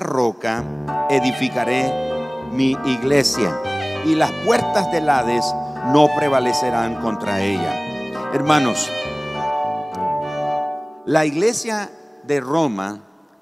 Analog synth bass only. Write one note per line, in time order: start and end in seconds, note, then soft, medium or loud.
0.57 0.94 D2 loud
1.19 1.56 D2 medium
1.79 2.16 D#2 loud
2.41 2.78 D2 medium
3.02 3.39 C2 loud
3.64 4.01 G2 medium
4.25 4.43 G1 loud
4.56 4.83 A#1 medium
4.85 5.13 C2 medium
5.16 5.43 D2 medium
5.46 5.82 D2 medium
6.07 6.43 A#1 medium
6.67 7.03 D#2 medium
7.26 7.62 G2 medium
7.86 8.21 C2 medium
8.45 8.81 A1 medium
9.05 9.40 D2 loud
9.63 9.81 A1 medium
9.93 10.06 F#2 medium
10.07 10.20 D2 medium
10.22 10.50 D2 medium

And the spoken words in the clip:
roca edificaré mi iglesia y las puertas del Hades no prevalecerán contra ella. Hermanos, la iglesia de Roma